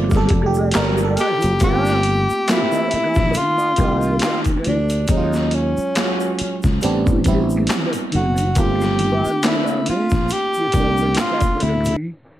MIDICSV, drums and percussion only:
0, 0, Header, 1, 2, 480
1, 0, Start_track
1, 0, Tempo, 869565
1, 888, Time_signature, 4, 2, 24, 8
1, 6606, End_track
2, 0, Start_track
2, 0, Title_t, "Drums"
2, 57, Note_on_c, 9, 82, 41
2, 62, Note_on_c, 9, 36, 89
2, 66, Note_on_c, 9, 38, 40
2, 112, Note_off_c, 9, 82, 0
2, 118, Note_off_c, 9, 36, 0
2, 121, Note_off_c, 9, 38, 0
2, 158, Note_on_c, 9, 42, 59
2, 167, Note_on_c, 9, 36, 88
2, 213, Note_off_c, 9, 42, 0
2, 223, Note_off_c, 9, 36, 0
2, 298, Note_on_c, 9, 82, 45
2, 353, Note_off_c, 9, 82, 0
2, 394, Note_on_c, 9, 42, 84
2, 409, Note_on_c, 9, 26, 62
2, 409, Note_on_c, 9, 82, 60
2, 411, Note_on_c, 9, 39, 90
2, 413, Note_on_c, 9, 38, 109
2, 450, Note_off_c, 9, 42, 0
2, 464, Note_off_c, 9, 26, 0
2, 464, Note_off_c, 9, 82, 0
2, 466, Note_off_c, 9, 39, 0
2, 468, Note_off_c, 9, 38, 0
2, 539, Note_on_c, 9, 82, 45
2, 594, Note_off_c, 9, 82, 0
2, 646, Note_on_c, 9, 42, 63
2, 648, Note_on_c, 9, 82, 45
2, 656, Note_on_c, 9, 38, 34
2, 701, Note_off_c, 9, 42, 0
2, 704, Note_off_c, 9, 82, 0
2, 711, Note_off_c, 9, 38, 0
2, 779, Note_on_c, 9, 82, 49
2, 786, Note_on_c, 9, 42, 43
2, 834, Note_off_c, 9, 82, 0
2, 841, Note_off_c, 9, 42, 0
2, 883, Note_on_c, 9, 82, 60
2, 884, Note_on_c, 9, 42, 64
2, 889, Note_on_c, 9, 36, 90
2, 938, Note_off_c, 9, 82, 0
2, 939, Note_off_c, 9, 42, 0
2, 945, Note_off_c, 9, 36, 0
2, 1023, Note_on_c, 9, 82, 44
2, 1030, Note_on_c, 9, 38, 31
2, 1078, Note_off_c, 9, 82, 0
2, 1086, Note_off_c, 9, 38, 0
2, 1123, Note_on_c, 9, 42, 62
2, 1178, Note_off_c, 9, 42, 0
2, 1268, Note_on_c, 9, 82, 41
2, 1323, Note_off_c, 9, 82, 0
2, 1368, Note_on_c, 9, 42, 69
2, 1369, Note_on_c, 9, 26, 57
2, 1369, Note_on_c, 9, 82, 57
2, 1374, Note_on_c, 9, 39, 87
2, 1376, Note_on_c, 9, 38, 102
2, 1423, Note_off_c, 9, 42, 0
2, 1425, Note_off_c, 9, 26, 0
2, 1425, Note_off_c, 9, 82, 0
2, 1429, Note_off_c, 9, 39, 0
2, 1431, Note_off_c, 9, 38, 0
2, 1501, Note_on_c, 9, 82, 40
2, 1556, Note_off_c, 9, 82, 0
2, 1606, Note_on_c, 9, 42, 70
2, 1661, Note_off_c, 9, 42, 0
2, 1736, Note_on_c, 9, 82, 45
2, 1746, Note_on_c, 9, 36, 73
2, 1746, Note_on_c, 9, 38, 32
2, 1792, Note_off_c, 9, 82, 0
2, 1801, Note_off_c, 9, 36, 0
2, 1801, Note_off_c, 9, 38, 0
2, 1843, Note_on_c, 9, 82, 60
2, 1849, Note_on_c, 9, 42, 75
2, 1898, Note_off_c, 9, 82, 0
2, 1904, Note_off_c, 9, 42, 0
2, 1979, Note_on_c, 9, 82, 42
2, 2034, Note_off_c, 9, 82, 0
2, 2077, Note_on_c, 9, 42, 59
2, 2085, Note_on_c, 9, 82, 46
2, 2087, Note_on_c, 9, 36, 77
2, 2132, Note_off_c, 9, 42, 0
2, 2140, Note_off_c, 9, 82, 0
2, 2142, Note_off_c, 9, 36, 0
2, 2218, Note_on_c, 9, 82, 44
2, 2273, Note_off_c, 9, 82, 0
2, 2315, Note_on_c, 9, 42, 82
2, 2330, Note_on_c, 9, 26, 57
2, 2330, Note_on_c, 9, 82, 58
2, 2332, Note_on_c, 9, 39, 90
2, 2334, Note_on_c, 9, 38, 113
2, 2370, Note_off_c, 9, 42, 0
2, 2385, Note_off_c, 9, 26, 0
2, 2385, Note_off_c, 9, 82, 0
2, 2387, Note_off_c, 9, 39, 0
2, 2389, Note_off_c, 9, 38, 0
2, 2454, Note_on_c, 9, 42, 37
2, 2458, Note_on_c, 9, 82, 46
2, 2460, Note_on_c, 9, 36, 72
2, 2509, Note_off_c, 9, 42, 0
2, 2513, Note_off_c, 9, 82, 0
2, 2515, Note_off_c, 9, 36, 0
2, 2563, Note_on_c, 9, 42, 56
2, 2619, Note_off_c, 9, 42, 0
2, 2701, Note_on_c, 9, 82, 46
2, 2704, Note_on_c, 9, 42, 41
2, 2756, Note_off_c, 9, 82, 0
2, 2759, Note_off_c, 9, 42, 0
2, 2802, Note_on_c, 9, 42, 70
2, 2803, Note_on_c, 9, 82, 60
2, 2808, Note_on_c, 9, 36, 92
2, 2857, Note_off_c, 9, 42, 0
2, 2858, Note_off_c, 9, 82, 0
2, 2863, Note_off_c, 9, 36, 0
2, 2942, Note_on_c, 9, 82, 44
2, 2948, Note_on_c, 9, 38, 32
2, 2998, Note_off_c, 9, 82, 0
2, 3003, Note_off_c, 9, 38, 0
2, 3043, Note_on_c, 9, 42, 59
2, 3098, Note_off_c, 9, 42, 0
2, 3186, Note_on_c, 9, 82, 41
2, 3241, Note_off_c, 9, 82, 0
2, 3286, Note_on_c, 9, 42, 72
2, 3289, Note_on_c, 9, 26, 59
2, 3289, Note_on_c, 9, 82, 57
2, 3293, Note_on_c, 9, 39, 89
2, 3295, Note_on_c, 9, 38, 101
2, 3342, Note_off_c, 9, 42, 0
2, 3344, Note_off_c, 9, 26, 0
2, 3344, Note_off_c, 9, 82, 0
2, 3348, Note_off_c, 9, 39, 0
2, 3350, Note_off_c, 9, 38, 0
2, 3422, Note_on_c, 9, 82, 40
2, 3477, Note_off_c, 9, 82, 0
2, 3525, Note_on_c, 9, 42, 76
2, 3580, Note_off_c, 9, 42, 0
2, 3657, Note_on_c, 9, 82, 44
2, 3665, Note_on_c, 9, 36, 76
2, 3665, Note_on_c, 9, 38, 30
2, 3712, Note_off_c, 9, 82, 0
2, 3720, Note_off_c, 9, 36, 0
2, 3720, Note_off_c, 9, 38, 0
2, 3763, Note_on_c, 9, 82, 65
2, 3769, Note_on_c, 9, 42, 78
2, 3819, Note_off_c, 9, 82, 0
2, 3824, Note_off_c, 9, 42, 0
2, 3901, Note_on_c, 9, 82, 42
2, 3902, Note_on_c, 9, 36, 90
2, 3956, Note_off_c, 9, 82, 0
2, 3957, Note_off_c, 9, 36, 0
2, 3998, Note_on_c, 9, 42, 58
2, 4006, Note_on_c, 9, 82, 43
2, 4007, Note_on_c, 9, 36, 79
2, 4053, Note_off_c, 9, 42, 0
2, 4061, Note_off_c, 9, 82, 0
2, 4062, Note_off_c, 9, 36, 0
2, 4139, Note_on_c, 9, 82, 45
2, 4195, Note_off_c, 9, 82, 0
2, 4233, Note_on_c, 9, 42, 79
2, 4250, Note_on_c, 9, 26, 59
2, 4250, Note_on_c, 9, 39, 88
2, 4250, Note_on_c, 9, 82, 59
2, 4252, Note_on_c, 9, 38, 107
2, 4289, Note_off_c, 9, 42, 0
2, 4305, Note_off_c, 9, 39, 0
2, 4306, Note_off_c, 9, 26, 0
2, 4306, Note_off_c, 9, 82, 0
2, 4307, Note_off_c, 9, 38, 0
2, 4376, Note_on_c, 9, 42, 39
2, 4378, Note_on_c, 9, 82, 45
2, 4431, Note_off_c, 9, 42, 0
2, 4434, Note_off_c, 9, 82, 0
2, 4483, Note_on_c, 9, 42, 61
2, 4538, Note_off_c, 9, 42, 0
2, 4620, Note_on_c, 9, 82, 46
2, 4624, Note_on_c, 9, 42, 40
2, 4675, Note_off_c, 9, 82, 0
2, 4680, Note_off_c, 9, 42, 0
2, 4721, Note_on_c, 9, 42, 68
2, 4723, Note_on_c, 9, 82, 60
2, 4727, Note_on_c, 9, 36, 100
2, 4777, Note_off_c, 9, 42, 0
2, 4778, Note_off_c, 9, 82, 0
2, 4782, Note_off_c, 9, 36, 0
2, 4862, Note_on_c, 9, 82, 43
2, 4868, Note_on_c, 9, 38, 32
2, 4917, Note_off_c, 9, 82, 0
2, 4923, Note_off_c, 9, 38, 0
2, 4961, Note_on_c, 9, 42, 61
2, 5017, Note_off_c, 9, 42, 0
2, 5106, Note_on_c, 9, 82, 41
2, 5161, Note_off_c, 9, 82, 0
2, 5205, Note_on_c, 9, 42, 75
2, 5206, Note_on_c, 9, 26, 59
2, 5206, Note_on_c, 9, 82, 61
2, 5211, Note_on_c, 9, 39, 91
2, 5213, Note_on_c, 9, 38, 106
2, 5260, Note_off_c, 9, 42, 0
2, 5261, Note_off_c, 9, 26, 0
2, 5261, Note_off_c, 9, 82, 0
2, 5266, Note_off_c, 9, 39, 0
2, 5268, Note_off_c, 9, 38, 0
2, 5338, Note_on_c, 9, 82, 39
2, 5393, Note_off_c, 9, 82, 0
2, 5443, Note_on_c, 9, 42, 70
2, 5498, Note_off_c, 9, 42, 0
2, 5573, Note_on_c, 9, 82, 41
2, 5585, Note_on_c, 9, 36, 78
2, 5585, Note_on_c, 9, 38, 33
2, 5628, Note_off_c, 9, 82, 0
2, 5640, Note_off_c, 9, 36, 0
2, 5640, Note_off_c, 9, 38, 0
2, 5680, Note_on_c, 9, 82, 63
2, 5689, Note_on_c, 9, 42, 80
2, 5735, Note_off_c, 9, 82, 0
2, 5744, Note_off_c, 9, 42, 0
2, 5817, Note_on_c, 9, 82, 44
2, 5872, Note_off_c, 9, 82, 0
2, 5918, Note_on_c, 9, 42, 59
2, 5924, Note_on_c, 9, 82, 47
2, 5927, Note_on_c, 9, 36, 88
2, 5974, Note_off_c, 9, 42, 0
2, 5979, Note_off_c, 9, 82, 0
2, 5982, Note_off_c, 9, 36, 0
2, 6057, Note_on_c, 9, 82, 47
2, 6112, Note_off_c, 9, 82, 0
2, 6152, Note_on_c, 9, 42, 83
2, 6169, Note_on_c, 9, 26, 61
2, 6169, Note_on_c, 9, 39, 86
2, 6169, Note_on_c, 9, 82, 57
2, 6171, Note_on_c, 9, 38, 114
2, 6208, Note_off_c, 9, 42, 0
2, 6224, Note_off_c, 9, 26, 0
2, 6224, Note_off_c, 9, 39, 0
2, 6224, Note_off_c, 9, 82, 0
2, 6226, Note_off_c, 9, 38, 0
2, 6295, Note_on_c, 9, 42, 41
2, 6298, Note_on_c, 9, 82, 45
2, 6300, Note_on_c, 9, 36, 76
2, 6351, Note_off_c, 9, 42, 0
2, 6353, Note_off_c, 9, 82, 0
2, 6355, Note_off_c, 9, 36, 0
2, 6405, Note_on_c, 9, 42, 60
2, 6460, Note_off_c, 9, 42, 0
2, 6540, Note_on_c, 9, 82, 49
2, 6546, Note_on_c, 9, 42, 42
2, 6595, Note_off_c, 9, 82, 0
2, 6601, Note_off_c, 9, 42, 0
2, 6606, End_track
0, 0, End_of_file